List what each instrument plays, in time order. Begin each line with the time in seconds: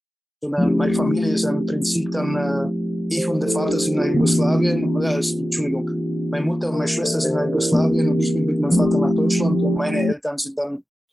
0.57 synth keys F3 A3
0.62 synth keys C4 E4
0.67 synth keys G4
3.17 synth keys G4 C5
3.46 synth keys E4 A4
3.68 synth keys D4 G4
3.97 synth keys C4 F4
4.14 synth keys D3 A#3
4.19 synth keys E3 C4 D4
4.23 synth keys G4
6.73 synth keys A#4 E5
7.02 synth keys A4 D5
7.23 synth keys G4 C5
7.53 synth keys E4 A#4
7.72 synth keys E3 A#3 C4 D4
7.77 synth keys G4
8.71 synth keys F3 A3
8.76 analog synth pad F3 A3 E4 G4, synth keys C4 E4
8.81 synth keys G4
9.77 clap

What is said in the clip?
Sondern meine Familie ist im Prinzip dann äh, ich und der Vater sind nach Jugoslawien, oder, Entschuldigung, meine Mutter und meine Schwester sind nach Jugoslawien und ich bin mit meinem Vater nach Deutschland und meine Eltern sind dann,